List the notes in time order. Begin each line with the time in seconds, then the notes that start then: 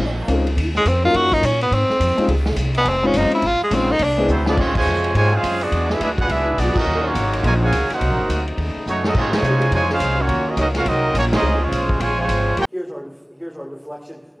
0.00 A#1
0.28 C#2 G#3 C4 C#4 D#4 F4, kick, hi-hat pedal, ride
0.47 ride
0.57 D#2, kick, ride
0.75 G#3, snare
0.85 F2 C4, kick, hi-hat pedal, ride
1.04 F#3 A#3 C#4 D#4 F4
1.14 F#2 F#4, kick, ride
1.32 D#4, kick
1.43 A#2 C#4, kick, hi-hat pedal, ride
1.61 B3, ride
1.71 G#2 C4, kick, ride
1.90 muted upright bass stroke, snare
2.00 F2, kick, hi-hat pedal, ride
2.17 G#3 C4 C#4 D#4 F4, muted upright bass stroke, ride
2.28 C#2, kick, ride
2.46 snare
2.56 C2, kick, hi-hat pedal, ride
2.75 B3, ride
2.85 F1 C4, kick, ride
3.03 G#3 C4 C#4 D#4 F4
3.14 F#1, kick, hi-hat pedal, ride
3.18 D#4
3.32 E4, muted upright bass stroke, ride
3.42 G#1, kick, ride
3.46 F4
3.60 G#3, muted upright bass stroke
3.71 A#1 G#3 C4 C#4 D#4 F4, kick, hi-hat pedal, ride
3.92 D#4
3.99 C2, kick, ride
4.04 D4
4.18 G#3 B3 C4 E4 G#4
4.28 D2 E3 F#3 B3 C4 E4 C5, hi-hat pedal
4.46 G#3 B3 C4 C#4 D4 D#4 E4 F4 G#4 D5, snare
4.57 C#2 C3 F3 G#3 C4 C#4 F4 C#5, kick, crash
4.75 C3 F3 G#3 F4 C5 C#5 G#5, kick, crash
4.86 F2, hi-hat pedal
5.04 ride
5.14 G#2 C3 F3 G#3 F4 C5 C#5 G#5, kick, ride
5.32 G#3 C4 C#4 F4 G#4 C5 F5
5.43 F#2, kick, hi-hat pedal, ride
5.60 G#3 B3 D4 F#4 G#4 D5, ride
5.72 E2 E3 D4 F#4, kick, ride
5.89 G#3 B3 D4 E4 G#4 B4 E5, snare
6.00 D2 G#3 B3 D4 E4 G#4 B4 E5, kick, hi-hat pedal, ride
6.17 B3 D4 F#4 G#4 B4 F#5, kick, ride
6.28 C#2 G#3 B3 D4 E4 G#4 B4 E5, kick, ride
6.57 B1 G#3 B3 D4 F#4 G#4 D5, kick, hi-hat pedal, ride
6.75 F#3 A#3 C#4 D#4 F#4 A#4 D#5, muted upright bass stroke, kick, crash
6.86 D#2 D#3 F#3 C#4 D#4
7.04 F#3 A#3 C#4 F4 F#4 C#5
7.14 G#1, kick, hi-hat pedal, ride
7.33 ride
7.43 A#1 G#3 F4 A#4 C#5 G#5, kick, ride
7.62 A#2 C#3 G#3 F#4 C#5 F5 G#5
7.72 C#2, kick, hi-hat pedal, ride
7.90 A#3 D#4 F#4 A#4 C5 F#5, muted upright bass stroke, ride
8.00 C2 C3 A#3 D#4, kick, ride
8.10 A#1
8.19 F#1
8.29 D2, kick, hi-hat pedal, ride
8.48 ride
8.57 D#2 C#3 A3 B3, kick, ride
8.76 muted upright bass stroke
8.86 F#2 F#3 A3 C#4 D#4 F#4 C#5, hi-hat pedal
9.04 F#3 A3 C#4 D#4 F#4 A4 D#5, snare
9.15 A#2 C#3 F3 G#3 C4 C#4 F4 C#5, kick, crash
9.24 G#2
9.32 F2 C#3 F3 G#3 F4 C5 C#5 G#5, snare, ride
9.42 C3, hi-hat pedal
9.62 ride
9.71 F2 C#3 F3 G#3 F4 C5 C#5 G#5, kick, ride
9.90 G#3 C#4 F4 G#4 C5 F5, snare
10.00 C2, kick, hi-hat pedal, ride
10.18 F#3 A#3 C#4 F4 F#4 C#5
10.28 D#2 D#3 F#3 C#4 F4, kick, ride
10.48 F#3 A#3 C#4 D#4 F#4 A#4 D#5
10.57 C#2 F#3 A#3 C#4 D#4 F#4 A#4 D#5, kick, hi-hat pedal, ride
10.75 A#3 C#4 F4 F#4 A#4 F5, snare, ride
10.86 C2 C3 F#3 A#3 C4 D#4 F#4 A#4 D#5, kick, ride
11.14 A#1 A#3 C#4 D#4 F#4 C#5, kick, hi-hat pedal, ride
11.32 G#3 C4 C#4 D#4 G#4 C5 D#5, snare, ride
11.42 C#2 F3 G#3
11.61 F3 G#3 C#4 F4 C5 C#5
11.72 B1, kick, hi-hat pedal, ride
11.89 kick
12.00 A#1 C3 F3 G#3 F4 C5 C#5 G#5, kick, ride
12.18 C3 F3 G#3 F4 C5 C#5 G#5
12.29 G#1, kick, hi-hat pedal, ride
12.57 G1 G3 A#3 C#4 F4 G4 A#4 C#5 G5, kick, ride